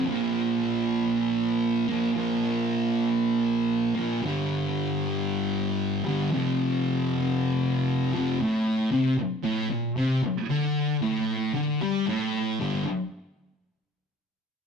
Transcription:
\new Staff \with { instrumentName = "Distorted electric guitar" } { \clef bass \time 4/4 \key a \minor \tempo 4 = 115 <bes, f bes>2.~ <bes, f bes>8 <bes, f bes>8 | <bes, f bes>2.~ <bes, f bes>8 <bes, f bes>8 | <g, d g>2.~ <g, d g>8 <g, d g>8 | <f, c f>2.~ <f, c f>8 <f, c f>8 |
a,4 c8 r8 a,8 bes,8 c8 r8 | d4 a,4 d8 g8 a,4 | <g, d g>8 r2. r8 | }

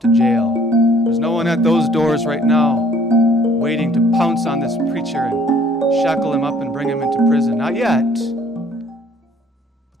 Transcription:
<<
  \new Staff \with { instrumentName = "Kalimba" } { \time 7/8 \key bes \dorian \tempo 4 = 88 << { r16 g''16 ees''8 f''8. ees''8. g''8 f''16 ees''16~ | ees''16 g''16 ees''8 f''8. ees''8. g''8 f''16 ees''16~ | ees''16 bes''16 g''8 aes''8. g''8. bes''8 aes''16 g''16~ | g''16 r16 ees''8 f''8. ees''8. g''8 f''16 ees''16 | } \\ { r8. f'8 r16 bes'8 r16 bes8 r16 f'8 | bes8 r16 f'8 r16 bes'8 r16 bes8 r16 f'8 | des'8 r16 aes'8 r16 des''8 r16 des'8 r16 aes'8 | bes8 r16 f'8 r16 bes'8 r16 bes8 r16 f'8 | } >> }
  \new Staff \with { instrumentName = "Kalimba" } { \time 7/8 \key bes \dorian bes4 bes4 f4. | r4 bes4 f4. | r4 des'4 aes4. | r4 bes4 f4. | }
>>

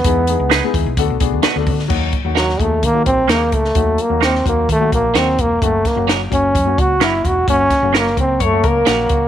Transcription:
<<
  \new Staff \with { instrumentName = "Clean electric guitar" } { \time 4/4 \key dis \phrygian \tempo 4 = 129 r1 | r1 | r1 | r1 |
r2 cis''8 ais'8 fis'4 | }
  \new Staff \with { instrumentName = "Clean electric guitar" } { \time 4/4 \key dis \phrygian r4 <b dis' gis' b'>16 r4. r16 <a d' fis' b'>16 r8. | r4 <ais dis' fis' ais'>16 r4. r16 <ais dis' fis' ais'>16 r8. | r4 <ais dis' fis' ais'>16 r4. r16 <ais dis' fis' ais'>16 r8. | r4 <ais cis' fis' ais'>16 r4. r16 <ais cis' fis' ais'>16 r8. |
r4 <ais cis' fis' ais'>16 r4. r16 <ais cis' fis' ais'>16 r8. | }
  \new Staff \with { instrumentName = "Upright piano" } { \time 4/4 \key dis \phrygian <gis b dis' e' gis'>16 r16 <gis b dis' e' gis'>8 r16 <gis b dis' e' gis'>8 r16 <a b d' fis' a'>16 r16 <a b d' fis' gis'>8 r16 <a b d' fis' a'>8 r16 | <fis ais dis' fis'>8 r16 <fis ais dis' fis'>8 r16 <fis ais dis' gis'>8 r16 <fis ais dis' fis'>8 r16 <fis ais dis' gis'>8. r16 | <fis ais dis' fis'>8 r16 <fis ais dis' fis'>8 r16 <fis ais dis' fis'>8 r16 <fis ais dis' fis'>8 r16 <fis ais dis' fis'>8. r16 | <fis ais cis' fis'>8 r16 <fis ais cis' fis'>8 r16 <fis ais cis' fis'>8 r16 <fis ais cis' fis'>8 r16 <fis ais cis' dis'>8. r16 |
<fis ais cis' fis'>8 r16 <fis ais cis' fis'>8 r16 <fis ais cis' fis'>8 r16 <fis ais cis' fis'>8 r16 <fis ais cis' fis'>8. r16 | }
  \new Staff \with { instrumentName = "Trombone" } { \time 4/4 \key dis \phrygian b4. r2 r8 | r4 fis8 a8 ais8 bis8 ais8 a8~ | a8 ais8 bis8 ais8 a8 ais8 bis8 ais8 | a8 ais8 r8 cis'4 fis'8 e'8 fis'8 |
cis'4 ais8 bis8 a8 ais4. | }
  \new Staff \with { instrumentName = "Fingered electric bass" } { \clef bass \time 4/4 \key dis \phrygian e,8. cis,8 r16 dis,16 b,,16 d,16 b,,16 b,,16 d,16 r16 d,16 d8 | dis,8 r16 dis,8. dis,8 dis8 ais,,8 dis,8 cis,8 | dis,8 r16 dis,8. dis,8 dis8 ais,,8 dis,8 e,,8 | fis,,8 r16 fis,,8. fis,,8 fis,8 cis,8 fis,,8 e,,8 |
fis,,8 r16 fis,,8. cis,8 fis,8 cis,8 ais,,8 cis,8 | }
  \new DrumStaff \with { instrumentName = "Drums" } \drummode { \time 4/4 <hh bd>8 hh8 <hh sn>8 <hh bd>8 <hh bd>8 <hh bd>8 <hh sn>8 <hho bd>16 sn16 | <cymc bd>8 <hh bd>8 <hh sn>16 sn16 <hh bd>8 <hh bd>8 <hh bd>8 <hh sn>8 <hh bd>16 sn16 | <hh bd>8 hh8 <hh sn>16 sn16 <hh bd>8 <hh bd>8 <hh bd>8 <hh sn>8 <hh bd>8 | <hh bd>8 <hh bd sn>8 <hh sn>8 <hh bd>8 <hh bd>8 <hh bd>8 <hh sn>8 <hh bd>8 |
<hh bd>8 <hh bd sn>8 <hh sn>16 sn16 <hh bd>8 <hh bd>8 <hh bd>8 <hh sn>8 <hh bd>8 | }
>>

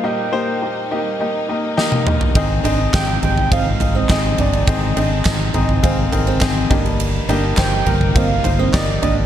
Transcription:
<<
  \new Staff \with { instrumentName = "Soft synth lead" } { \time 4/4 \key ees \major \tempo 4 = 103 g''2 r2 | r4 g''8 g''8 f''8. ees''8. d''8 | ees''2 r2 | r4 g''4 f''8. ees''8. ees''8 | }
  \new Staff \with { instrumentName = "Grand piano" } { \time 4/4 \key ees \major << { r1 | r1 | r4. bes''8 aes''8 g''8 f''8 g''8 | r1 | } \\ { <bes ees' g' ees''>8 <bes ees' g' c''>8 <bes ees' g' ees''>8 <bes ees' g' ees''>8 <bes ees' g' ees''>8 <bes ees' g' ees''>8 <bes ees' g' ees''>8 <bes ees' g' ees''>8 | <c' ees' aes' ees''>8 <c' ees' aes' ees''>8 <c' ees' aes'>8 <c' ees' aes' ees''>8 <c' ees' aes' ees''>8 <c' ees' aes' ees''>8 <c' ees' aes' ees''>8 <c' ees' aes' ees''>8 | <c' ees' aes' ees''>8 <c' ees' aes' ees''>8 <c' ees' aes' ees''>8 <c' ees' aes' ees''>8 <c' ees' aes' f''>8 <c' ees' aes' bes'>8 <c' ees' aes' ees''>8 <bes ees' g' ees''>8~ | <bes ees' g' ees''>8 <bes ees' g' ees''>8 <bes ees' g' c''>8 <bes ees' g' bes'>8 <bes ees' g' ees''>8 <bes ees' g' c''>8 <bes ees' g' d''>8 <bes ees' g' d''>8 | } >> }
  \new Staff \with { instrumentName = "Grand piano" } { \clef bass \time 4/4 \key ees \major bes,4. r2 r8 | <aes, ees>4. r2 r8 | <aes, ees>4. r2 <g, g>8~ | <g, g>4 r2. | }
  \new Staff \with { instrumentName = "Steel-string acoustic guitar" } { \time 4/4 \key ees \major r1 | r8 d'16 r4 r16 c'16 r8 c'16 r8 d'16 r16 | r8 d'16 r4 r16 c'16 r8 c'16 r8 d'16 r16 | r8 d'16 r4 r16 c'16 r8 c'16 r8 d'16 r16 | }
  \new Staff \with { instrumentName = "String section" } { \time 4/4 \key ees \major << { ees'1~ | ees'1~ | ees'2.~ ees'8 ees'8~ | ees'1 | } \\ { <g bes>1 | <aes c'>1~ | <aes c'>2.~ <aes c'>8 <g bes>8~ | <g bes>1 | } >> }
  \new Staff \with { instrumentName = "Fingered electric bass" } { \clef bass \time 4/4 \key ees \major r1 | aes,,8 aes,,8 aes,,8 aes,,8 aes,,8 aes,,8 aes,,8 g,,8 | aes,,8 aes,,8 aes,,8 aes,,8 aes,,8 aes,,8 aes,,8 g,,8~ | g,,8 g,,8 g,,8 g,,8 g,,8 g,,8 g,,8 aes,,8 | }
  \new DrumStaff \with { instrumentName = "Drums" } \drummode { \time 4/4 r4 r4 r4 sn16 tommh16 toml16 tomfh16 | <bd cymr>8 cymr8 <hc bd cymr sn>8 <cymr tomfh>16 tomfh16 <bd cymr>8 <cymr tomfh>8 <hc bd cymr sn>8 <cymr tomfh>16 cymr16 | <bd cymr>8 cymr8 <hc bd cymr sn>8 <cymr tomfh>16 tomfh16 <bd cymr>8 <cymr tomfh>16 cymr16 <hc bd cymr sn>8 <bd cymr tomfh>16 cymr16 | cymr8 cymr8 <hc bd cymr sn>8 <cymr tomfh>16 tomfh16 <bd cymr>8 <cymr tomfh>8 <hc bd cymr sn>8 <cymr tomfh>8 | }
>>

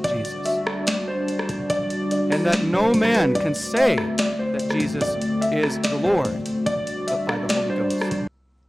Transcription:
<<
  \new Staff \with { instrumentName = "Felt piano" } { \time 4/4 \key d \mixolydian \tempo 4 = 145 d''4 e''4 d''8 c''4. | d''4 d''4. c''4 b'8 | d''4 e''4 d''8 c''4. | d''4 e''4 d''8 c''8 r4 |
d''4 e''4 d''8 c''4. | }
  \new Staff \with { instrumentName = "Analog synth pad" } { \time 4/4 \key d \mixolydian << { <fis' d''>1~ | <fis' d''>1~ | <fis' d''>1~ | <fis' d''>1 |
d''1 | } \\ { <g d'>1~ | <g d'>1 | <d a c'>1~ | <d a c'>1 |
<g d' fis'>1 | } >> }
  \new Staff \with { instrumentName = "808-style bass" } { \clef bass \time 4/4 \key d \mixolydian g,,2.~ g,,8 g,,8 | g,,2~ g,,8 g,,8 g,,4 | d,2.~ d,8 d,8 | d,2~ d,8 d,8 d,8 r8 |
g,,2.~ g,,8 g,,8 | }
  \new DrumStaff \with { instrumentName = "Drums" } \drummode { \time 4/4 <hh bd>8 hh8 hh8 ss8 <hh sn>4 hh16 ss16 <hh bd>8 | <hh bd>8 hh8 hh8 <hho ss>8 <hh sn>8 bd8 <hh bd>16 ss16 hh8 | <hh bd>8 hh8 hh8 ss8 <hh sn>4 hh16 ss16 <hh bd>8 | <hh bd>8 hh8 hh8 ss8 <hh sn>8 bd8 <hh bd>8 hh8 |
<hh bd>8 hh8 hh8 ss8 <hh sn>4 hh16 ss16 <hh bd>8 | }
>>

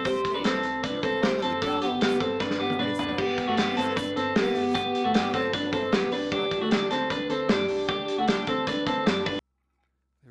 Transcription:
<<
  \new Staff \with { instrumentName = "Clean electric guitar" } { \time 4/4 \key c \lydian \tempo 4 = 153 <g' c''>8. <d' b'>16 <c' a'>4 <d' b'>8 <c' a'>8 <g' c''>8 <c' a'>8 | <d' a'>8 <b g'>8 <b g'>8 <c' a'>8 <d' b'>8 <b g'>8 <d' b'>8 <d' b'>8 | <b g'>8. <a fis'>16 <b g'>8 <c' a'>8 <d' b'>8 <c' a'>8 <b g'>4 | <b g'>8. <a fis'>16 <b g'>8 <c' a'>8 <d' b'>8 <c' a'>8 <b g'>8 <d' b'>8 |
<d' g'>8. <a fis'>16 <d' g'>8 <c' a'>8 <d' b'>8 <c' a'>8 <d' g'>4 | <d' g'>8. <a fis'>16 <d' g'>8 <c' a'>8 <d' b'>8 <c' a'>8 <d' g'>8 <d' b'>8 | }
  \new Staff \with { instrumentName = "Picked electric bass" } { \clef bass \time 4/4 \key c \lydian c,8 r16 c,16 c,8 c,8 c,8 c,8 c,8 fis,,8 | g,,8 r16 g,,16 g,,8 g,,8 g,,8 g,,8 g,,8 fis,,8 | g,,8 r16 g,,16 g,,8 g,,8 g,,8 g,,8 b,,8 fis,,8 | g,,8 r16 g,,16 g,,8 g,,8 g,,8 g,,8 b,,8 c,8 |
d,8 r16 d,16 d,8 d,8 d,8 d,8 fis,8 c,8 | d,8 r16 d,16 d,8 d,8 d,8 d,8 fis,8 g,,8 | }
  \new DrumStaff \with { instrumentName = "Drums" } \drummode { \time 4/4 <hh bd>8 <hh bd>8 <hh sn>8 hh8 <hh bd>8 <hh bd>8 <hh sn>8 hh8 | <hh bd>8 hh8 <hh sn>8 <hh bd>8 <bd sn>16 sn8 tommh16 toml8 tomfh16 tomfh16 | <cymc bd>8 <hh bd>8 <hh sn>8 <hh sn>8 <hh bd>8 hh8 <hh sn>8 hho8 | <hh bd>8 hh8 <hh sn>8 <hh bd>8 <hh bd>8 <hh bd>8 <hh sn>8 hho8 |
<hh bd>8 <hh bd>8 <hh sn>8 <hh sn>8 <hh bd>8 hh8 <hh sn>8 hho8 | <hh bd>8 hh8 <hh sn>8 <hh bd>8 <hh bd>8 <hh bd>8 <hh sn>8 <hho bd>8 | }
>>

